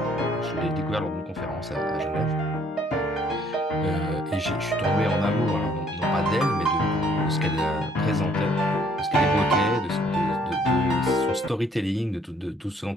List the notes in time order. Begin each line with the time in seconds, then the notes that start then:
Already playing: A#1 A#2 D#3 G3 D#4 C5 C6
0.04 A#4 A#5
0.18 A#1 A#2 F3 A#3 D4 G#4 G#5
0.43 F4 F5
0.57 D#2 D#3 D#4 A#4 D#5
0.97 G3 A#3 D#4
1.36 A#1 A#2
1.75 G3 A#3 D#4 G4 A#4 D5
2.00 G4 A#4 D#5
2.13 D#2 D#3
2.39 F5
2.53 G3 A#3 D#4
2.77 D#5
2.91 D2 D3 A#4 D5 F5
3.16 G5
3.30 F3 A#3 A#4 G#5
3.53 A#4 D#5 G5
3.70 D#2 D#3
3.93 F5
4.08 D#3 A#3 G4
4.32 D#5
4.45 A#1 A#2 F5
4.71 D#5
4.84 G1 G2 A#4 D#5 G5
5.09 C5 D#5 G#5
5.24 G#1 G#2
5.48 A#5
5.63 D#3 C4 G4
5.87 G#5
6.02 G1 G2 D#5 G5 A#5
6.26 C6
6.41 D#3 A#3 G4 D6
6.65 G5 G#5 C6
6.79 G#1 G#2
7.03 A#5
7.18 D#1 D#2
7.42 G#5
7.58 D#3 G#3 G4 A#5
7.81 G#5
7.95 G#1 G#2
8.34 G1 G2
8.57 D5 F5 A5
8.73 F3 A#3 G4
8.98 G5
9.13 D2 D3 D5 F#5 A5
9.37 A#5
9.51 F#3 C4 A4 F#5 A5 C6
9.74 A#5
9.89 G1 G2
10.14 A5
10.28 G3 A#3 G4
10.52 G5
10.65 C2 C3 A5
10.90 A#5
11.06 G3 C4 E4 G4 A#4
11.29 C5
11.44 E1 E2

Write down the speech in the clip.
je l'ai découvert lors d'une conférence à, Genève. Euh, et je suis tombé en amour, alors non, non pas d'elle, mais de, de, de ce qu'elle présentait, de ce qu'elle évoquait, de, ce- de, son storytelling, de tout, de tout ce dont